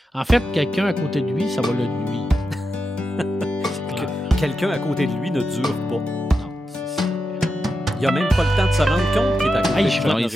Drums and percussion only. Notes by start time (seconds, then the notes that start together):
0.30 kick
1.64 cross-stick
2.31 kick
3.64 cross-stick
4.31 kick
5.64 cross-stick
6.31 kick
6.98 snare
7.42 high tom
7.64 mid tom
7.87 mid tom
8.31 kick, crash
8.73 ride
8.98 ride
9.64 snare, ride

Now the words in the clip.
En fait, quelqu'un à côté de lui, ça va le nuire. Quelqu'un à côté de lui ne dure pas. Non, c'est- c'est. Il a même pas le temps de se rendre compte qu'il est à côté Hey, de je Chuck Non, il Norris.